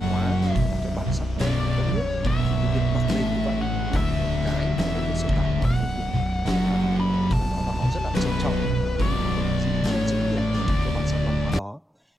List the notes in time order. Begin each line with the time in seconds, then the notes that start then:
Already playing: F#1 F#2 F#3 F#5
0.41 snare
0.53 B0 B1 E5, kick, open hi-hat
1.06 B0 B1
1.39 B0 B1 B2 D5, snare, open hi-hat
1.90 B0 B1
2.00 C#5
2.23 B0 B1 B2 E5, kick, open hi-hat
3.08 A1 A2 A3, snare, open hi-hat
3.61 F#5
3.93 D1 D2 D3 E5, kick, open hi-hat
4.46 snare
4.77 E1 E2 E3 E5, snare, open hi-hat
5.28 D1 D2 D3, kick
5.62 B0 B1 F#5, kick, open hi-hat
6.13 B0 B1
6.45 F#1 F#2 F#3, snare, open hi-hat
7.00 B5
7.31 B0 B1 A5, kick, open hi-hat
7.82 B0 B1
8.14 B0 B1 B2 B4, snare, open hi-hat
8.66 B0 B1
8.99 B0 B1 B2 D5, kick, open hi-hat
9.83 A1 A2 A3, snare, open hi-hat
9.92 C#5
10.38 D5
10.53 snare
10.67 D1 D2 D3, kick, open hi-hat
11.50 E1 E2 E3, snare, open hi-hat